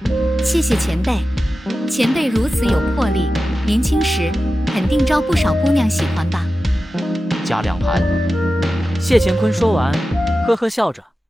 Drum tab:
RD |x-x-xxx-x-xxx-x-|x-x-x-x-x-x-x-x-|x-x-xxx-x-xxx-x-|x-x-x-x-x-x-x-x-|
SD |----o-------o---|----oo------o---|----o-------o---|----oo------o---|
BD |o-------o-----oo|o------o-----oo-|o-------o-----oo|o------o-----o--|